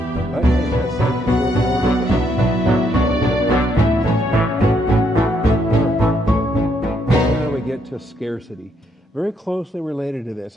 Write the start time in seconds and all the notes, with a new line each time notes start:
Already playing: E3 G3 B3 G4 E5 B5 E6
0.16 E1 E2 G3 B3, taiko low
0.43 B1 B2 F#3 B3 D4 F#4 D5, taiko
0.71 B1 B2 F#3 B3 D4 B4, taiko low-mid
0.98 B1 B2 D3 F#3 B3 D4 F#4 B5, taiko low-mid
1.27 B1 B2 F#3 B3 D4 F#4 F#5, taiko
1.55 B1 B2 F#3 B3 D4, taiko low-mid
1.83 B1 B2 D3 F#3 B3 D4 F#4
2.10 B1 B2 F#3 B3 D4 E4 E5, taiko
2.38 B1 B2 F#3 B3 D4 B4, taiko low-mid
2.66 B1 B2 D3 F#3 B3 D4 F#4, taiko low-mid
2.94 B1 B2 F#3 B3 D4 D5 C#6, taiko
3.21 B1 B2 F#3 B3 D4, taiko low-mid
3.49 B1 B2 D3 F#3 B3 D4 F#4
3.77 A1 A2 E3 A3 C#4 E4 A4 C#5 E5, taiko
4.04 A1 A2 E3 A3 C#4 A4 C#5, taiko low-mid
4.33 A1 A2 E3 A3 C#4 E4, taiko low-mid
4.60 A1 A2 E3 A3 C#4 F#4 F#5, taiko
4.88 A1 A2 E3 A3 C#4, taiko low-mid
5.16 A1 A2 E3 A3 C#4 E4
5.44 A1 A2 E3 A3 C#4 E4 E5, taiko
5.71 A1 A2 E3 A3 C#4 A4, taiko low-mid
5.99 A1 A2 E3 A3 C#4 E4, taiko low-mid
6.26 A1 A2 E3 A3 C#4 C#5 C#6, taiko
6.55 A1 A2 E3 A3 C#4, taiko low-mid
6.83 A1 A2 E3 A3 C#4 E4, taiko rim
7.10 B1 B2 D#3 F#3 B3 D#4 B4, taiko